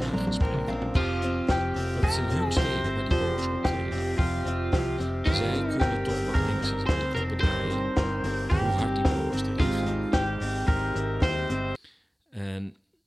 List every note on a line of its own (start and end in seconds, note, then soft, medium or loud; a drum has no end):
0.00 0.13 A#2 medium
0.00 0.96 A#2 medium
0.00 0.14 D3 medium
0.00 0.12 F3 medium
0.00 0.14 F3 medium
0.00 0.14 C4 medium
0.00 0.13 D4 loud
0.00 0.14 D4 medium
0.00 0.64 D4 medium
0.00 0.12 A#4 medium
0.00 0.41 A#4 medium
0.00 0.64 A#4 medium
0.00 0.38 C5 medium
0.00 0.64 C5 medium
0.00 snare soft
0.13 0.37 A#1 loud
0.13 0.39 F3 medium
0.13 0.40 C4 medium
0.13 0.41 D4 medium
0.13 0.41 A#4 medium
0.13 0.39 A#5 medium
0.13 high tom medium
0.27 high tom medium
0.40 0.63 A#1 medium
0.40 0.68 F3 medium
0.40 0.68 C4 medium
0.40 0.68 D4 medium
0.40 0.66 A#4 medium
0.40 0.67 G5 medium
0.40 kick loud
0.54 mid tom medium
0.67 0.90 A#1 medium
0.67 0.93 F3 soft
0.67 0.93 C4 medium
0.67 0.95 D4 medium
0.67 0.95 A#4 medium
0.67 0.93 F5 medium
0.67 floor tom medium
0.82 floor tom medium
0.94 1.40 F1 loud
0.94 1.22 F3 medium
0.94 1.22 C4 medium
0.94 3.07 C4 medium
0.94 1.22 F4 medium
0.94 3.08 F4 medium
0.94 1.51 F4 medium
0.94 3.08 G4 medium
0.94 1.21 G4 medium
0.94 3.08 C5 medium
0.94 1.46 F6 medium
0.94 kick loud
0.94 crash medium
1.22 1.48 C4 medium
1.22 1.48 F4 medium
1.22 1.49 G4 medium
1.22 hi-hat pedal medium
1.22 open hi-hat medium
1.47 1.71 F1 loud
1.47 1.75 F3 medium
1.47 1.76 C4 medium
1.47 1.75 F4 medium
1.47 1.73 G4 medium
1.47 2.00 G6 medium
1.47 kick medium
1.47 snare loud
1.47 hi-hat pedal medium
1.47 open hi-hat medium
1.51 2.06 G4 medium
1.74 1.98 F1 medium
1.74 2.02 C4 soft
1.74 2.03 F4 medium
1.74 2.02 G4 medium
1.74 hi-hat pedal medium
1.74 open hi-hat medium
2.02 2.25 F1 loud
2.02 2.30 F3 medium
2.02 2.30 C4 medium
2.02 2.29 F4 medium
2.02 2.28 G4 medium
2.02 2.56 A#4 medium
2.02 2.54 A#6 medium
2.02 kick loud
2.02 hi-hat pedal medium
2.02 open hi-hat medium
2.29 2.52 F1 loud
2.29 2.57 C4 soft
2.29 2.58 F4 medium
2.29 2.57 G4 medium
2.29 hi-hat pedal medium
2.29 open hi-hat medium
2.56 2.79 C2 medium
2.56 2.84 F3 medium
2.56 2.85 C4 medium
2.56 2.85 F4 medium
2.56 2.83 G4 medium
2.56 3.07 C5 loud
2.56 3.09 C7 loud
2.56 kick loud
2.56 snare loud
2.56 hi-hat pedal medium
2.56 open hi-hat medium
2.83 3.06 G1 medium
2.83 3.11 F4 medium
2.83 3.11 G4 medium
2.83 hi-hat pedal medium
2.83 open hi-hat medium
2.88 3.10 C4 soft
3.10 3.55 F1 loud
3.10 3.38 F3 medium
3.10 5.24 C4 medium
3.10 3.39 C4 medium
3.10 5.23 F4 medium
3.10 3.38 F4 medium
3.10 5.24 G4 medium
3.10 3.37 G4 medium
3.10 3.67 C5 loud
3.10 5.24 D5 medium
3.10 3.62 C7 medium
3.10 kick loud
3.10 hi-hat pedal medium
3.10 open hi-hat medium
3.38 3.65 F4 soft
3.38 3.65 G4 medium
3.38 hi-hat pedal medium
3.38 open hi-hat medium
3.42 3.65 C4 soft
3.64 3.87 F1 loud
3.64 3.92 F3 medium
3.64 3.93 C4 medium
3.64 3.92 F4 medium
3.64 4.15 G4 medium
3.64 3.90 G4 medium
3.64 4.15 G6 medium
3.64 kick medium
3.64 snare loud
3.64 hi-hat pedal medium
3.64 open hi-hat medium
3.91 4.14 F1 medium
3.91 4.19 C4 soft
3.91 4.20 F4 medium
3.91 4.19 G4 medium
3.91 hi-hat pedal medium
3.91 open hi-hat medium
4.18 4.41 F1 loud
4.18 4.46 F3 medium
4.18 4.47 C4 medium
4.18 4.96 F4 medium
4.18 4.47 F4 medium
4.18 4.45 G4 medium
4.18 4.96 F6 medium
4.18 kick loud
4.18 hi-hat pedal medium
4.18 open hi-hat medium
4.46 4.68 F1 loud
4.46 4.72 C4 soft
4.46 4.73 F4 medium
4.46 4.73 G4 medium
4.46 hi-hat pedal medium
4.46 open hi-hat medium
4.72 4.95 C2 medium
4.72 5.00 F3 medium
4.72 5.00 C4 medium
4.72 4.99 F4 medium
4.72 4.97 G4 medium
4.72 kick loud
4.72 snare loud
4.72 hi-hat pedal medium
4.72 open hi-hat medium
4.98 5.22 F1 medium
4.98 5.25 C4 medium
4.98 5.27 F4 medium
4.98 5.26 G4 medium
4.98 hi-hat pedal medium
4.98 open hi-hat medium
5.25 5.72 G1 loud
5.25 5.53 G2 medium
5.25 5.54 D#3 medium
5.25 5.54 G3 medium
5.25 5.54 C4 medium
5.25 7.39 C4 medium
5.25 7.39 D#4 medium
5.25 5.79 F4 medium
5.25 7.39 G4 medium
5.25 5.52 G4 medium
5.25 7.40 A#4 medium
5.25 5.51 A#4 medium
5.25 5.78 F6 medium
5.25 kick loud
5.25 hi-hat pedal medium
5.25 open hi-hat medium
5.53 5.78 G3 soft
5.53 5.80 C4 medium
5.53 5.81 G4 medium
5.53 5.81 A#4 medium
5.53 hi-hat pedal medium
5.53 open hi-hat medium
5.80 6.04 G1 loud
5.80 6.08 G3 medium
5.80 6.08 C4 medium
5.80 6.36 G4 medium
5.80 6.07 G4 medium
5.80 6.05 A#4 medium
5.80 6.32 G6 medium
5.80 kick loud
5.80 snare loud
5.80 hi-hat pedal medium
5.80 open hi-hat medium
6.06 6.31 G1 loud
6.06 6.34 G3 soft
6.06 6.35 C4 medium
6.06 6.35 G4 medium
6.06 6.35 A#4 medium
6.06 hi-hat pedal medium
6.06 open hi-hat medium
6.34 6.57 G1 loud
6.34 6.62 G2 medium
6.34 6.62 D#3 medium
6.34 6.62 G3 medium
6.34 6.61 C4 medium
6.34 6.60 G4 medium
6.34 6.50 G#4 medium
6.34 6.86 A#4 loud
6.34 6.58 A#4 medium
6.34 6.86 A#6 medium
6.34 kick loud
6.34 hi-hat pedal medium
6.34 open hi-hat medium
6.50 6.89 A#4 medium
6.59 6.84 G1 loud
6.59 6.87 G3 soft
6.59 6.89 C4 soft
6.59 6.89 G4 medium
6.59 6.88 A#4 medium
6.59 hi-hat pedal medium
6.59 open hi-hat medium
6.86 7.11 D2 medium
6.86 7.16 G3 medium
6.86 7.17 C4 medium
6.86 7.03 G#4 medium
6.86 7.14 C5 loud
6.86 7.14 C7 loud
6.86 kick loud
6.86 snare loud
6.86 hi-hat pedal medium
6.86 open hi-hat medium
6.91 7.16 G4 medium
6.91 7.15 A#4 medium
7.03 7.97 A#4 medium
7.15 7.38 F1 medium
7.15 7.43 C4 soft
7.15 7.43 G4 soft
7.15 7.22 A#4 loud
7.15 7.43 A#4 medium
7.15 7.28 A#6 medium
7.15 hi-hat pedal medium
7.15 open hi-hat medium
7.19 7.42 G3 soft
7.40 7.88 G1 loud
7.40 7.70 G2 medium
7.40 7.71 D#3 medium
7.40 7.71 G3 medium
7.40 9.02 C4 medium
7.40 7.71 C4 medium
7.40 9.02 D#4 medium
7.40 9.02 G4 medium
7.40 9.02 A#4 medium
7.40 8.49 C5 loud
7.40 8.47 C7 medium
7.40 kick loud
7.40 hi-hat pedal medium
7.40 open hi-hat medium
7.45 7.70 G4 medium
7.45 7.68 A#4 medium
7.70 7.95 G3 soft
7.70 7.96 C4 soft
7.70 7.97 G4 medium
7.70 7.97 A#4 medium
7.70 hi-hat pedal medium
7.70 open hi-hat medium
7.96 8.20 G1 loud
7.96 8.24 G3 medium
7.96 8.25 C4 medium
7.96 8.24 G4 medium
7.96 8.22 A#4 medium
7.96 kick medium
7.96 snare loud
7.96 hi-hat pedal medium
7.96 open hi-hat medium
8.23 8.46 G1 loud
8.23 8.49 G3 medium
8.23 8.50 C4 medium
8.23 8.50 G4 medium
8.23 8.51 A#4 medium
8.23 hi-hat pedal medium
8.23 open hi-hat medium
8.50 8.73 G1 loud
8.50 8.78 G2 medium
8.50 8.78 D#3 medium
8.50 8.78 G3 medium
8.50 8.79 C4 medium
8.50 9.28 G4 medium
8.50 8.78 G4 medium
8.50 8.65 G#4 medium
8.50 8.77 A#4 medium
8.50 9.29 G6 medium
8.50 kick loud
8.50 hi-hat pedal medium
8.50 open hi-hat medium
8.65 9.04 A#4 medium
8.78 9.01 G1 loud
8.78 9.04 G3 soft
8.78 9.05 C4 medium
8.78 9.06 G4 soft
8.78 9.05 A#4 medium
8.78 hi-hat pedal medium
8.78 open hi-hat medium
9.05 9.28 D2 medium
9.05 9.32 G3 medium
9.05 9.58 C4 medium
9.05 9.33 C4 medium
9.05 9.58 D#4 soft
9.05 9.58 G4 soft
9.05 9.32 G4 medium
9.05 9.31 A#4 medium
9.05 9.60 C5 medium
9.05 kick loud
9.05 snare medium
9.05 hi-hat pedal medium
9.05 open hi-hat medium
9.32 9.55 G1 medium
9.32 9.59 C4 medium
9.32 9.60 G4 medium
9.32 9.59 A#4 medium
9.32 hi-hat pedal medium
9.32 open hi-hat medium
9.36 9.59 G3 soft
9.59 10.04 G#1 loud
9.59 9.87 G#3 medium
9.59 11.72 G#3 medium
9.59 11.72 C4 medium
9.59 9.87 C4 medium
9.59 11.72 D#4 medium
9.59 9.87 D#4 medium
9.59 10.16 F4 medium
9.59 11.72 G4 medium
9.59 9.85 G4 medium
9.59 10.11 F6 medium
9.59 kick loud
9.59 hi-hat pedal medium
9.59 open hi-hat medium
9.86 10.13 C4 soft
9.86 10.15 D#4 medium
9.86 10.14 G4 medium
9.86 hi-hat pedal medium
9.86 open hi-hat medium
10.13 10.36 G#1 loud
10.13 10.41 G#3 medium
10.13 10.41 C4 medium
10.13 10.41 D#4 medium
10.13 10.67 G4 medium
10.13 10.39 G4 medium
10.13 10.64 G6 medium
10.13 kick medium
10.13 snare loud
10.13 hi-hat pedal medium
10.13 open hi-hat medium
10.40 10.63 G#1 medium
10.40 10.66 C4 medium
10.40 10.67 D#4 medium
10.40 10.68 G4 medium
10.40 hi-hat pedal medium
10.40 open hi-hat medium
10.67 10.90 G#1 loud
10.67 10.95 G#3 medium
10.67 10.95 C4 medium
10.67 10.94 D#4 medium
10.67 10.92 G4 medium
10.67 11.23 A#4 loud
10.67 11.18 A#6 medium
10.67 kick loud
10.67 hi-hat pedal medium
10.67 open hi-hat medium
10.94 11.18 G#1 loud
10.94 11.20 C4 soft
10.94 11.21 D#4 medium
10.94 11.22 G4 medium
10.94 hi-hat pedal medium
10.94 open hi-hat medium
11.20 11.44 D#2 medium
11.20 11.48 G#3 medium
11.20 11.49 C4 medium
11.20 11.48 D#4 medium
11.20 11.46 G4 medium
11.20 11.76 C5 loud
11.20 11.73 C7 loud
11.20 kick loud
11.20 snare loud
11.20 hi-hat pedal medium
11.20 open hi-hat medium
11.48 11.72 G1 medium
11.48 11.75 C4 soft
11.48 11.75 D#4 soft
11.48 11.75 G4 medium
11.48 hi-hat pedal medium
11.48 open hi-hat medium